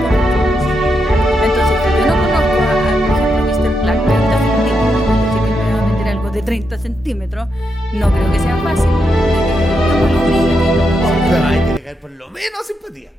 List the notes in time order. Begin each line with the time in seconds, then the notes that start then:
Already playing: B1 F#3 E4
0.09 D1 D2 A3 D4 F#4 A4 D5 F#5, taiko
0.35 D2 D4
0.60 D3 F#4
0.85 D2
1.10 D2 A4, taiko
1.35 D2
1.59 D2 F#4
1.84 D2 G4
2.08 D2 F#4 A4, taiko
2.33 D2 D4
2.59 D3
2.84 D2
3.08 D2 D4 A4, taiko
3.33 D2
3.58 D2 F#4
3.83 D2 A3
3.95 B3
4.07 A1 A2 C#4 E4 A4 C#5 E5 A5, taiko
4.32 A1 A2 C#4
4.56 A3 B3
4.82 A2
5.06 A1 A2 A3 A4, taiko
5.32 A2
5.55 A1 A2 E4
5.81 A2 G3
6.05 B1
7.54 A4
8.03 E1 E2 E3 G3 B3 E4 G4 B4 E5, taiko, impact
8.28 E3
8.53 E2 G4
8.78 E2 B4, taiko
9.02 E2 A4 E5
9.28 E2
9.53 E2 G4
9.77 E2 D#5
10.01 E2 E5, taiko
10.27 E3
10.52 E2 B4
10.77 E2, taiko
11.01 E2 A4 F#5
11.27 E2 E5
11.51 E2 G4